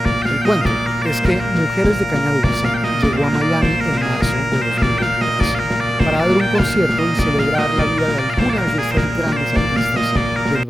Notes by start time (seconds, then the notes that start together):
Already playing: A#2 A#3
0.05 D5, concert bass drum, snare
0.22 F5 G5, snare
0.42 D#5 G5, snare
0.61 F5, concert bass drum, snare
0.65 D5
0.86 A#4
1.02 C5 D5
1.15 snare
1.25 A#4, concert bass drum, snare
1.30 C5
1.35 snare
1.40 A#4
1.55 snare
1.84 concert bass drum, snare
2.14 snare
2.35 snare
2.44 D5, concert bass drum, snare
2.64 F5, snare
2.74 F5 G5
2.84 D#5, snare
3.02 D5, concert bass drum, snare
3.13 C5 F5
3.24 A#4
3.33 snare
3.42 D5
3.53 snare
3.62 C5, concert bass drum, snare
3.73 snare
3.81 A#4
3.92 snare
3.98 C5
4.02 G#4
4.22 A#4, concert bass drum, snare
4.52 snare
4.62 C5
4.78 F5
4.82 D5, concert bass drum, snare
4.98 G5, snare
5.03 F5
5.21 D#5, snare
5.40 D5, concert bass drum, snare
5.55 F5
5.59 A#4
5.71 snare
5.80 D5
5.90 snare
6.00 C5, concert bass drum, snare
6.10 snare
6.15 F5
6.20 D5
6.30 snare
6.41 G5
6.55 F5 A5
6.60 concert bass drum, snare
6.89 snare
6.98 D#5
7.19 D5, concert bass drum, snare
7.39 F5, snare
7.55 D#5 G5, snare
7.78 D5, concert bass drum, snare
7.98 A#4
8.08 snare
8.19 D5
8.28 F5, snare
8.34 D5, concert bass drum, snare
8.39 C5
8.48 D5, snare
8.53 C5
8.58 A#4
8.67 snare
8.78 G#4
8.92 C5
8.97 A#4, concert bass drum, snare
9.27 snare
9.32 D5
9.37 C5
9.56 D5, concert bass drum, snare
9.76 F5, snare
9.96 D#5, snare
10.15 D5, concert bass drum, snare
10.36 A#4
10.46 snare
10.56 C5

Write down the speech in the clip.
El cuento es que Mujeres de Caña Dulce llegó a Miami en marzo de 2023 para dar un concierto y celebrar la vida de algunas de estas grandes artistas del